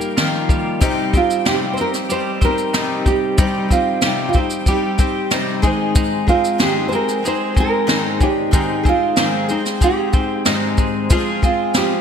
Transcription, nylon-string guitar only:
Already playing: G4
1.17 F4
1.48 G4
1.74 C5
1.81 A#4
2.11 C5
2.45 A#4
3.08 G4
3.72 F4
4.29 F4
4.38 D#4
4.68 G4
6.29 F4
6.62 G4
6.88 C5
6.95 A#4
7.27 C5
7.60 A#4
8.09 G#4
8.23 G4
8.89 F4
9.52 D#4
9.84 G4
11.44 F4
11.77 G4

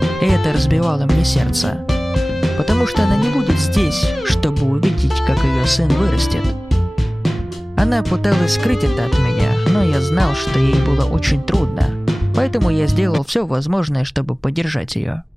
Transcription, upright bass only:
Already playing: F2
0.29 G2
0.56 C2
0.70 A2
1.10 C2
1.49 E2
1.89 F2
2.29 F2
2.70 F2
2.96 F2
3.10 D3
3.50 F2
3.90 F3
4.30 F2
4.57 A2
4.97 C#2
5.37 C2
5.64 C2
6.31 G2
6.71 F2
6.98 A2
7.38 F2
7.79 G#2
8.06 G#2
8.72 G2
9.13 F2
9.40 A2
9.80 F2
10.20 C2
10.47 C2
11.14 E2
11.54 F2
11.81 A2
12.21 G2
12.61 G#2
12.88 G#2

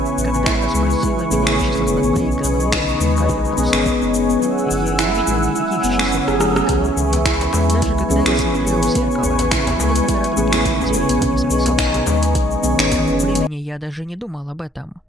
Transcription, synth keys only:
Already playing: C#3 B3 G#4
1.31 C#3 A3 B3 G#4
1.46 C#3 B3 G#4
2.15 D#3 B3 C#4 G#4
3.57 D#3 B3 C#4 G#4
3.72 D#3 B3 C#4 G#4
4.41 F#3 E4
4.45 G#4
6.39 F#3 A3 E4 G#4
6.67 E3 B3 C#4 G#4
8.09 E3 B3 C#4 G#4
8.24 E3 B3 C#4 G#4
8.93 C#3 B3
8.98 G#4
10.36 C#3 A3 B3 G#4
10.51 C#3 B3
10.55 G#4
11.20 D#3 B3 C#4
11.24 G#4
12.63 D#3 B3 C#4 G#4
12.77 D#3 B3 C#4 G#4

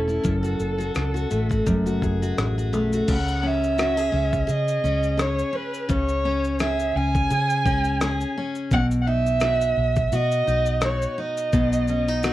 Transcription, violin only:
Already playing: A4
3.13 F#5
3.47 E5
4.51 D#5
5.20 C#5
5.55 B4
5.91 C#5
6.61 E5
6.96 G#5
8.73 F#5
9.01 F#5
9.07 E5
10.14 D#5
10.84 C#5
11.20 D#5

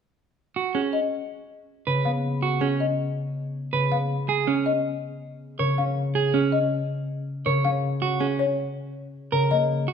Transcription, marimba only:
0.75 G#4
0.93 D#5
2.05 F5
2.61 G#4
2.80 D#5
3.92 F5
4.47 G#4
4.66 D#5
5.59 A#4
5.78 F5
6.34 G#4
6.52 D#5
7.46 A#4
7.65 F5
8.20 G#4
8.39 C#5
9.32 A#4
9.51 D#5

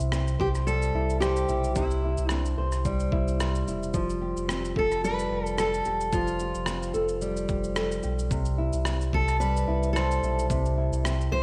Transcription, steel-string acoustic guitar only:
0.40 G4
0.67 A4
1.20 G4
1.75 E4
2.32 D4
4.79 A4
5.04 B4
5.60 A4
6.13 F4
9.14 A4
9.40 B4
9.93 A4
11.32 C5

